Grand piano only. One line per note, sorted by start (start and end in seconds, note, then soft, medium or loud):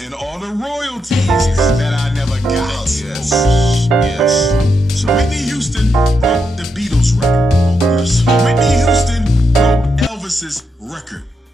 1.28 1.39 F4 medium
1.28 1.39 A#4 medium
1.28 1.39 E5 medium
1.28 1.39 A5 medium
1.58 1.68 D4 medium
1.58 1.68 G4 medium
1.58 1.69 C5 medium
1.58 1.69 E5 medium
2.44 2.55 C4 medium
2.44 2.55 F4 soft
2.44 2.55 A#4 soft
2.44 2.56 E5 medium
3.31 3.70 D4 medium
3.31 3.70 G4 medium
3.31 3.70 C5 soft
3.31 3.70 F5 medium
3.91 4.01 D4 medium
3.91 4.01 G4 medium
3.91 4.01 C5 medium
3.91 4.01 F5 medium
4.18 4.57 D4 medium
4.18 4.58 G4 medium
4.18 4.58 C5 medium
4.18 4.58 D5 medium
5.07 5.17 D4 medium
5.07 5.18 G4 medium
5.07 5.18 C5 medium
5.07 5.18 F5 medium
5.94 6.05 F4 medium
5.94 6.05 A#4 soft
5.94 6.05 D#5 soft
5.94 6.05 G5 medium
6.23 6.33 D#4 medium
6.23 6.34 G#4 soft
6.23 6.33 C#5 medium
6.23 6.34 F5 medium
7.21 7.65 D#4 soft
7.21 7.65 G#4 soft
7.21 7.66 C#5 soft
7.21 7.66 F5 medium
7.81 7.97 C#4 medium
7.81 7.97 G4 medium
7.81 7.97 C5 medium
7.81 7.97 D#5 medium
8.26 8.54 F4 medium
8.26 8.55 A#4 medium
8.26 8.55 D#5 medium
8.26 8.55 G5 medium
8.57 8.84 D#4 medium
8.57 8.84 G#4 medium
8.57 8.84 C#5 soft
8.57 8.84 F5 medium
8.87 8.96 D#4 medium
8.87 8.97 G#4 medium
8.87 8.96 C#5 medium
8.87 8.97 F5 medium
9.55 9.71 D#4 medium
9.55 9.71 G#4 medium
9.55 9.71 C#5 medium
9.55 9.71 F5 medium